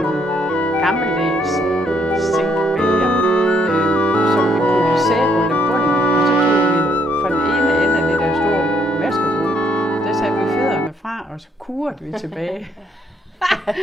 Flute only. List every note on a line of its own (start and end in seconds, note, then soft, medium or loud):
0.04 0.10 B5 loud
0.27 0.51 A5 loud
0.49 0.55 C#6 loud
0.54 0.72 B5 loud
0.73 0.98 G5 loud
0.96 1.87 F#5 medium
2.10 2.16 G5 loud
2.33 2.39 C#6 loud
2.56 2.62 B5 loud
2.78 3.45 D#6 loud
3.46 3.70 F#6 loud
3.68 3.91 E6 loud
3.91 3.97 E6 loud
3.96 4.16 D6 loud
4.15 4.37 E6 loud
4.37 4.43 C#6 loud
4.60 5.48 B5 loud
5.50 5.71 D6 loud
5.72 6.41 D6 loud
6.40 7.08 E6 loud
7.07 7.29 D6 loud
7.30 7.54 E6 loud
7.30 7.35 F#6 loud
7.52 8.20 F#6 loud
8.19 8.37 G#5 loud
8.36 8.42 A#5 loud
8.41 8.54 G#5 loud
8.53 8.59 G5 loud
8.58 8.82 G#5 loud
9.10 9.41 E6 loud
9.44 9.56 D6 loud
9.55 9.89 C#6 loud
9.90 9.95 B5 medium
10.00 10.34 A5 loud
10.36 10.45 G5 medium
10.46 10.87 F#5 loud
10.46 10.50 G#5 medium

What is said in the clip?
nogle gammeldags øh, zinkbælger, øh, som vi puttede sæbe under bunden, og så tog vi fra den ene ende af det der store vaskerum, der satte vi fødderne fra, og så kurede vi tilbage.